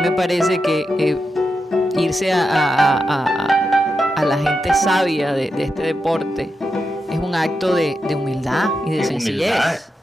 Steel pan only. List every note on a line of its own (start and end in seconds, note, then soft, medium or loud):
0.00 0.42 F#5 medium
0.40 0.65 E5 medium
0.65 1.32 D5 medium
2.55 2.77 F#5 medium
2.78 3.28 G5 medium
3.26 3.51 A5 medium
3.49 3.71 G5 medium
3.73 3.98 G5 medium
3.99 4.23 E5 medium
4.22 4.47 D5 medium
4.46 4.71 F#5 medium
4.69 5.61 G5 medium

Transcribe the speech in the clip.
me parece que eh, irse a, la gente sabia de, este deporte es un acto de, humildad y de sencillez.